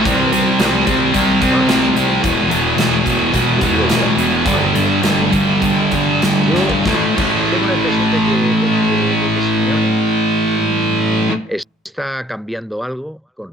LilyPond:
<<
  \new Staff \with { instrumentName = "Distorted electric guitar" } { \clef bass \time 4/4 \key g \lydian \tempo 4 = 100 <c g c'>8 <c g c'>8 <c g c'>8 <c g c'>8 <c g c'>8 <c g c'>8 <c g c'>8 <c g c'>8 | <e, b, e>8 <e, b, e>8 <e, b, e>8 <e, b, e>8 <e, b, e>8 <e, b, e>8 <e, b, e>8 <e, b, e>8 | <g, d g>8 <g, d g>8 <g, d g>8 <g, d g>8 <g, d g>8 <g, d g>8 <g, d g>8 <g, d g>8 | <a, e a>8 <a, e a>2.~ <a, e a>8~ |
<a, e a>1 | }
  \new Staff \with { instrumentName = "Picked electric bass" } { \clef bass \time 4/4 \key g \lydian c,4 c,8 c,8 c,8 c,8 c,8 c,8 | e,,8 e,,8 e,,8 e,,8 e,,8 e,,8 a,,8 e,,8 | g,,4 g,,8 g,,8 g,,8 g,,8 g,,8 g,,8 | a,,8 a,,2.~ a,,8~ |
a,,1 | }
  \new DrumStaff \with { instrumentName = "Drums" } \drummode { \time 4/4 <hh bd>8 hh8 <hh sn>8 <hh bd>8 <hh bd>8 <hh bd>8 <hh sn>8 hh8 | <hh bd>8 hh8 <hh sn>8 <hh bd>8 <hh bd>8 <hh bd>8 <hh sn>8 hh8 | <hh bd>8 hh8 <hh sn>8 <hh bd>8 <hh bd>8 <hh bd>8 <hh sn>8 sn16 bd16 | <bd sn>8 <cymc bd>8 r4 r4 r4 |
r4 r4 r4 r4 | }
>>